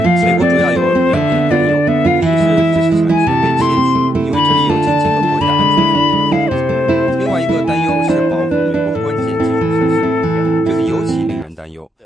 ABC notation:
X:1
M:6/8
L:1/16
Q:3/8=55
K:Am
V:1 name="Flute"
f2 d2 c2 e2 d2 e f | e4- e ^g a2 c'3 z | b2 a4 b4- b f | c4 e2 ^g2 c2 B2 |
A8- A2 z2 |]
V:2 name="Nylon-string guitar"
F, A, [A,C] C A, [A,C] D, B, [B,F] D B, [B,F] | E, ^G, [G,E] E G, [G,E] C, A, [A,E] C A, [A,E] | D, A, [A,F] D A, [A,F] D, ^G, [G,E] D G, [G,E] | C, A, [A,E] C A, [A,E] E, D [DE] B, D [DE] |
A,, C [CE] E, C [CE] E, C [CE] E, C [CE] |]